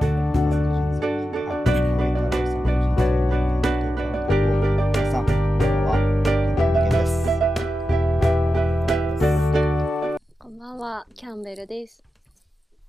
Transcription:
Already playing: D3 D4 F#4 A4 F#5
0.01 D2 D4 F#4 A4 D5, cajon bass
0.18 cajon slap
0.34 D2 D4 F#4 A4 F#5, cajon bass
0.51 D4 F#4 D5
0.67 cajon slap
0.84 cajon slap
1.02 D4 F#4 A4 D5
1.33 D4 F#4 A4 D5
1.50 D4 F#4 D5
1.65 B1 B3 D4 F#4 B4 D5, cajon bass
1.99 D4 F#4 B4 D5, cajon slap
2.15 D4 F#4 D5
2.32 D4 F#4 B4 D5, cajon slap
2.65 B1 D4 F#4 B4 D5, cajon slap
2.97 B1 D4 F#4 B4 C#5 D5, cajon bass
3.31 D4 F#4 B4 D5, cajon slap
3.48 cajon slap
3.63 D4 F#4 B4 D5, cajon slap
3.96 D4 F#4 B4 D5, cajon slap
4.13 D4 F#4 D5, cajon slap
4.28 G1 A#3 D4 G4 A#4 D5, cajon slap
4.62 D4 G4 A#4 D5, cajon slap
4.78 D4 G4 D5
4.94 D4 G4 A#4 D5, cajon slap
5.27 G1 D4 G4 A#4 D5, cajon bass
5.60 D4 G4 A#4 C#5 D5, cajon bass
5.92 G1 D4 G4 A#4 D5, cajon slap
6.09 cajon slap
6.25 D4 G4 A#4 D5, cajon slap
6.57 E1 E3 E4 G4 B4 E5, cajon slap
6.74 E4 B4 E5, cajon slap
6.91 E4 G4 B4 E5, cajon bass
7.24 E4 G4 E5, cajon slap
7.41 E4 B4 E5
7.56 E4 G4 B4 E5, cajon slap
7.89 E1 E4 G4 E5, cajon slap
8.21 E1 E4 G4 B4 E5, cajon bass
8.55 E4 G4 B4 E5, cajon slap
8.72 cajon slap
8.88 E4 G4 B4 E5, cajon slap
9.20 D2 D3 D4 F#4 A4 D5, cajon slap
9.37 D4 F#4 D5, cajon slap
9.53 D4 F#4 A4 D5
9.88 cajon slap
10.02 D4 F#4 D5, cajon slap

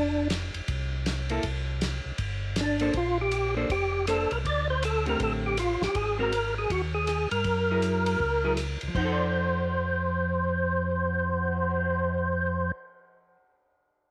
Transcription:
Already playing: F1 D4
0.30 snare, hi-hat pedal, ride
0.54 F1, ride
0.68 C2, kick, ride
1.06 snare, hi-hat pedal, ride
1.29 A#3 E4 A4, ride
1.43 C2, kick, ride
1.81 snare, hi-hat pedal, ride
2.05 C2
2.18 G1, kick, ride
2.56 snare, hi-hat pedal, ride
2.61 D4
2.80 A#3 D4 A4 C5, ride
2.93 A#1 F4, kick, ride
3.21 G4
3.31 hi-hat pedal, ride
3.57 A#3 D4 A4 C5
3.70 F1 G4, kick, ride
4.07 A#3 D4 A4 C5, cross-stick, hi-hat pedal, ride
4.31 C2 A#4, ride
4.45 D2 D5, kick, ride
4.70 C5
4.83 A4, hi-hat pedal, ride
5.06 D3 A3 C4 G4 A#4, ride
5.20 A1 A4, kick, ride
5.46 G4
5.57 F4, cross-stick, hi-hat pedal, ride
5.81 A1 G4, snare
5.95 G#1 G#4, kick, ride
6.19 G#3 C4 F#4 A#4
6.32 hi-hat pedal, ride
6.58 G#4
6.70 D#2 F#4, kick, ride
6.94 G#4
7.07 cross-stick, hi-hat pedal, ride
7.31 G2 A#4, ride
7.44 F#2, kick, ride
7.71 F#3 E4 G#4 A#4
7.82 hi-hat pedal, ride
8.06 ride
8.20 C#2, kick
8.44 F#3 E4 G#4 A#4
8.57 cross-stick, hi-hat pedal, ride
8.81 C#2, ride
8.88 F3
8.95 F2 D#4 C5, kick, crash
9.05 A4
9.12 D5
9.19 cymbal swell

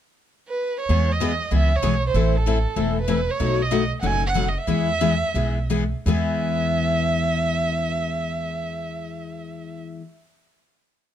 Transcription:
0.48 B4
0.80 C#5
0.89 E2 E3 G#3 B3 E4 G#4
1.12 D#5
1.20 E3 G#3 B3 E4 G#4
1.51 C#2 E3 G#3 B3 E4 G#4
1.56 E5
1.76 C#5
1.82 B1 E3 G#3 B3 E4 G#4
2.07 C5
2.14 A1 E3 A3 C4 E4 A4
2.36 A4
2.46 E3 A3 C4 E4 A4
2.76 E1 E3 A3 C4 E4 A4
3.01 B4
3.08 E3 A3 C4 E4 A4
3.31 C#5
3.40 B1 B2 F#3 A3 D#4 F#4
3.62 D#5
3.71 B2 F#3 A3 D#4 F#4
4.01 F#1 B2 F#3 A3 D#4 F#4 F#5
4.06 G#5
4.26 F#5
4.34 B2 F#3 A3 D#4 F#4
4.48 D#5
4.58 E5
4.67 E2 E3 G#3 B3 E4 G#4
5.01 E3 G#3 B3 E4 G#4
5.34 B1 E3 G#3 B3 E4 G#4
5.70 E3 G#3 B3 E4 G#4
6.06 E2 E3 G#3 B3 E4 G#4 E5

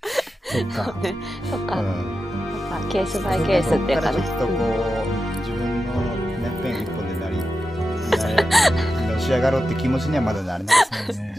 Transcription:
0.50 G1 G2 A#3 F4 A#4 F5 G5 D6
0.95 G2 A#3 F4
1.41 G2 A#3 F4 D#6
1.86 G2 A#3 F4
2.32 G2 A#3 F4
2.77 G2 A#3 F4
3.22 G1 G2 A#3 F4
3.67 G2 A#3 F4
4.13 G2 A#3 F4
4.58 G2 A#3 F4
5.04 G2 A#3 F4
5.50 G2 A#3 F4
5.95 E1 E2 G3 F#4 B4 E5 F#5
6.41 E2 G3 F#4
6.86 E2 G3 F#4
7.32 E2 G3 F#4
7.77 E2 G3 F#4
8.23 E2 G3 F#4
8.68 E1 E2 G3 F#4
9.13 E2 G3 F#4
9.59 E2 G3 F#4
10.04 E2 G3 F#4

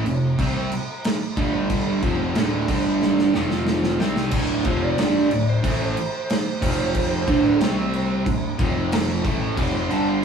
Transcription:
0.05 F1 F2 C3, crash
0.39 C2 C3 G3 C4, kick, crash
0.72 crash
1.04 snare, crash
1.37 G1 G2 D3 G3, kick, crash
1.70 kick, crash
2.02 F1 F2 C3 F3, kick, crash
2.35 D1 D2 A2 D3, snare, crash
2.68 G1 G2 D3 G3, kick, crash
3.02 snare
3.19 snare
3.34 F1 F2 C3 F3, snare
3.50 snare
3.67 snare
3.83 snare
3.99 C2 C3 G3 C4, snare
4.16 snare
4.31 D1 D2 A2 D3, kick, crash
4.64 F1 F2 C3 F3 C5, kick, crash
4.85 D5
4.98 G1 G2 D3 G3, snare, crash
5.30 D1 D2 A2, crash
5.49 C5
5.63 A1 A2 E3 A3, kick, crash
5.83 C5
5.97 crash
6.30 C5, snare, crash
6.61 F1 F2 C3 F3, kick, crash
6.94 kick, crash
7.26 D1 D2 A2 D3, kick, crash
7.59 C2 C3 G3 C4, snare, crash
7.93 crash
8.26 D1 D2 A2, kick, crash
8.58 F1 F2 C3 F3, kick, crash
8.92 snare, crash
9.23 A1 A2 E3 A3, kick, crash
9.56 F1 F2 C3 F3 D6, kick, crash
9.76 C6
9.89 G1 G2 D3 G3, crash
9.93 A5
10.09 C6

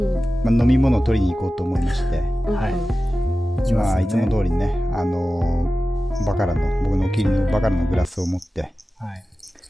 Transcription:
Already playing: F1 C4
0.15 E4
0.61 C2 F4
0.84 G#4
1.07 F4
1.29 G#4
1.75 F1 G4
1.98 F4
2.44 E4
2.67 F4
2.90 F1 G4
3.13 F4
3.24 F2
3.58 F1 C4
3.81 E4
3.93 F2
4.27 F1 F4
4.50 G#4
4.73 F4
4.96 G#4
5.41 F1 G4
5.65 F4
6.11 E4
6.33 G#2 F4
6.45 F1
6.56 F1 G#4
7.02 G#2 A#4
7.25 F1 F2 C4
7.48 F2 E4
7.71 F3
7.93 C2 C3 F4

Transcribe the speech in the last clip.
うん。まあ、飲み物を取りに行こうと思いまして、うんはい。まあいつも通りね、あのーバカラの、僕のお気に入りのバカラのグラスを持って、はい。